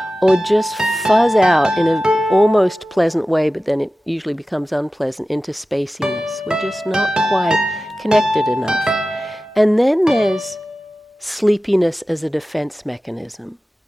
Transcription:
Already playing: G5 A5
0.28 A5
0.79 A#5
1.05 A5
1.42 G5
1.65 A5
2.04 A4
6.02 D5
6.50 E5
6.94 G5
7.16 A5
7.51 A#5
8.11 A5
8.68 G5
8.87 E5
10.07 D5

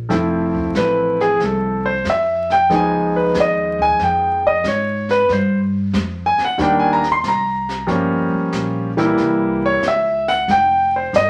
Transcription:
0.09 F1 F3 A3 C4 E4, brush sweep, kick, snare
0.55 kick
0.75 A1 B4, kick, snare, hi-hat pedal
1.20 G#4, snare
1.40 C2, brush sweep, kick, snare
1.45 A4
1.85 C5
2.04 F2, kick, snare, hi-hat pedal
2.10 E5
2.50 G5, snare
2.70 C#2 F3 G#3 B3 D#4, brush sweep, kick, snare
2.75 G#5
3.16 B4
3.34 D#2, kick, snare, hi-hat pedal
3.40 D#5
3.79 G#5, kick
3.99 F2 G5, brush sweep, kick, snare
4.47 D#5
4.64 G#2, kick, snare, hi-hat pedal
4.68 C#5
5.09 B4, snare
5.29 G2 C5, brush sweep, kick, snare
5.93 F2, kick, snare, hi-hat pedal
6.26 G#5
6.38 muted upright bass stroke, snare
6.45 F#5
6.58 D#2 D#3 G3 A#3 D4, brush sweep, kick, snare
6.62 G5
6.79 G#5
6.93 A#5
7.03 snare
7.12 C6
7.23 C2, kick, snare, hi-hat pedal
7.28 A#5
7.69 snare
7.87 G1 F3 G3 A#3 C#4, brush sweep, kick, snare
8.33 muted upright bass stroke
8.52 A#1, kick, snare, hi-hat pedal
8.97 E3 G3 A#3 E4, snare
9.17 C2, brush sweep, kick, snare
9.66 C#5
9.82 C#2, kick, snare, hi-hat pedal
9.88 E5
10.28 F#5, snare
10.48 F1 G5, brush sweep, kick, snare
10.96 C5
11.13 G1 D#5, kick, snare, hi-hat pedal

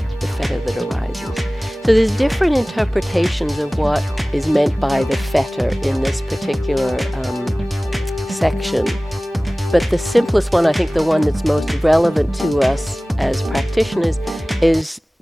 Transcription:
Already playing: G4 A#4 D5 A5
0.09 G2
0.21 G2, open hi-hat
0.33 G1, closed hi-hat
0.44 A#2, kick, clap, closed hi-hat
0.68 G2, open hi-hat
0.80 F3, closed hi-hat
0.91 G2, kick, closed hi-hat
1.15 G3, open hi-hat
1.26 G1, closed hi-hat
1.38 G3, kick, clap, closed hi-hat
1.62 G2, open hi-hat
1.73 closed hi-hat
1.85 G2, kick, closed hi-hat
1.96 G2, clap, closed hi-hat
2.08 G2, open hi-hat
2.20 G1, closed hi-hat
2.31 A#2, kick, clap, closed hi-hat
2.44 closed hi-hat
2.55 G2, open hi-hat
2.67 F3, closed hi-hat
2.79 G2, kick, closed hi-hat
3.02 G2, open hi-hat
3.14 G2, closed hi-hat
3.25 A2, kick, clap, closed hi-hat
3.37 closed hi-hat
3.49 G2, open hi-hat
3.61 closed hi-hat
3.72 G2 G4, kick, closed hi-hat, low conga
3.84 G2, low conga
3.96 G2, open hi-hat
4.08 G1, closed hi-hat
4.19 A#2, kick, clap, closed hi-hat
4.43 G2, open hi-hat
4.54 F3, closed hi-hat, low conga
4.66 G2, kick, closed hi-hat
4.78 low conga
4.90 G3, open hi-hat
5.01 G1, closed hi-hat
5.12 G3, kick, clap, closed hi-hat
5.36 G2, open hi-hat
5.48 closed hi-hat
5.60 G2, kick, closed hi-hat
5.71 G2, clap, closed hi-hat, low conga
5.83 G2, open hi-hat
5.95 G1, closed hi-hat
6.06 A#2, kick, clap, closed hi-hat
6.19 closed hi-hat
6.30 G2, open hi-hat
6.42 F3, closed hi-hat, low conga
6.54 G2, kick, closed hi-hat
6.77 G3, open hi-hat
6.89 G1, closed hi-hat
7.00 G3, kick, clap, closed hi-hat
7.12 closed hi-hat
7.24 G2, open hi-hat
7.36 closed hi-hat
7.47 G2, kick, closed hi-hat, low conga
7.59 G2, low conga
7.71 G2, open hi-hat
7.83 G1, closed hi-hat
7.94 A#2, kick, clap, closed hi-hat
8.18 G2, open hi-hat
8.29 F3, closed hi-hat, low conga
8.41 G2, kick, closed hi-hat
8.53 low conga
8.65 G3, open hi-hat
8.76 G1, closed hi-hat
8.87 G3, kick, clap, closed hi-hat
9.11 G2, open hi-hat
9.23 closed hi-hat
9.35 G2, kick, closed hi-hat, low conga
9.46 G2, clap, closed hi-hat, low conga
9.58 G2, open hi-hat
9.70 G1, closed hi-hat
9.81 A#2, kick, clap, closed hi-hat
9.94 closed hi-hat
10.05 G2, open hi-hat
10.17 F3, closed hi-hat, low conga
10.29 G2, kick, closed hi-hat
10.40 closed hi-hat
10.52 G2, open hi-hat
10.64 F3, closed hi-hat
10.75 F2, kick, clap, closed hi-hat
10.87 G1, closed hi-hat
10.99 G3, open hi-hat
11.11 G3, closed hi-hat
11.22 G2 A4, kick, closed hi-hat, low conga
11.34 G2, low conga
11.46 G2, open hi-hat
11.58 G1 A#3 D4 G4, closed hi-hat
11.69 A#2, kick, clap, closed hi-hat
11.93 G2, open hi-hat
12.05 F3, closed hi-hat, low conga
12.16 G2, kick, closed hi-hat
12.28 low conga
12.40 G3 A#3 D4 G4, open hi-hat
12.51 G1, closed hi-hat
12.63 G3, kick, clap, closed hi-hat
12.87 G2, open hi-hat
12.98 closed hi-hat
13.10 G2, kick, closed hi-hat
13.21 G2, clap, closed hi-hat, low conga
13.33 G2, open hi-hat
13.45 G1 A#3 D4 G4, closed hi-hat
13.56 A#2, kick, clap, closed hi-hat
13.69 closed hi-hat
13.80 G2, open hi-hat
13.92 F3, closed hi-hat, low conga
14.04 G2, kick, closed hi-hat
14.27 G3 A#3 D4 G4, open hi-hat
14.39 G1, closed hi-hat
14.50 G3, kick, clap, closed hi-hat
14.62 closed hi-hat
14.74 G2, open hi-hat

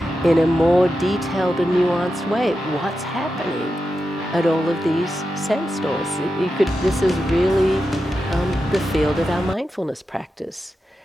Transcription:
0.03 C2 G2 C3
0.86 C2 G2 C3
1.70 C2 G2 C3
2.53 C2 G2 C3
3.35 G2 D3
3.39 G3
4.18 G2 D3 G3
5.01 G2 D3 G3
5.84 G2 D3 G3
6.45 C2 G2 C3
6.67 C1, kick, crash
6.79 snare
6.88 C1, kick
7.08 C1, snare, open hi-hat
7.29 C2 G2 C3, kick
7.50 C1, open hi-hat
7.71 C1
7.82 snare
7.91 C1, snare, open hi-hat
8.11 G1 C2 G2 C3, kick
8.33 C1, kick, open hi-hat
8.53 C1, kick
8.73 C1, snare, open hi-hat
8.93 C1 G2 C3, kick
8.97 C2
9.15 C1, open hi-hat
9.37 C1

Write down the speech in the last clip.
in a more detailed and nuanced way. What's happening at all of these sense doors? You could, this is really um, the field of our mindfulness practice.